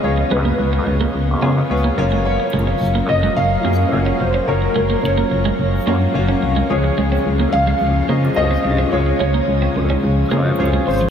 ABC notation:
X:1
M:4/4
L:1/16
Q:1/4=108
K:Db
V:1 name="Grand piano"
d2 _c8 z6 | d6 e2 f6 c2 | B2 B2 d8- d2 z2 | d6 f6 e4 |
d2 d8 z4 c2 |]
V:2 name="Grand piano"
[_CDFAd]6 z4 [CDFAd]2 [CDFAd]2 [B,DFGd]2- | [B,DFGd]4 z6 [B,DFGA]2 [B,DFGd]2 z2 | [B,DFGd]6 z4 [B,DFGd]2 [B,DFGd]2 z2 | [A,DFAd]6 z4 [CDFAe]2 [DFAcd]2 z2 |
[A,DFAd]6 z4 [CDFAd]2 [DFAcd]2 z2 |]
V:3 name="Analog polysynth"
[F,DA]12- [F,DA]2 [G,FB]2- | [G,FB]16- | [G,FB]12- [G,FB]2 z2 | [F,DA]16- |
[F,DA]16 |]
V:4 name="Analog synth pad"
[D,A,_Cf]12- [D,A,Cf]2 [G,DB]2- | [G,DB]16- | [G,DB]16 | [D,A,DF]16- |
[D,A,DF]16 |]
V:5 name="Clean electric guitar"
z2 A, B, z _C z B, z2 C z2 B, z A, | z2 A, D z B, z A, z2 B, z2 D z D | z2 A, B, z B, z A, z2 B, z2 D z A, | z2 A, C z B, z A, z2 B, z2 C z C |
z2 A, B, z C z D z2 B, z2 A, z F, |]
V:6 name="FM bass" clef=bass
D,,2 D,,2 D,,2 D,,2 D,,2 D,2 D,,2 G,,,2- | G,,,2 G,,,2 G,,,2 G,,,2 G,,,2 G,,2 G,,,2 F,,,2 | G,,,2 G,,,2 G,,,2 G,,,2 G,,,2 G,,2 G,,,2 C,,2 | D,,2 D,,2 D,,2 D,,2 D,,2 D,2 D,,2 C,,2 |
D,,2 D,,2 D,,2 D,,2 D,,2 D,2 D,,2 A,,,2 |]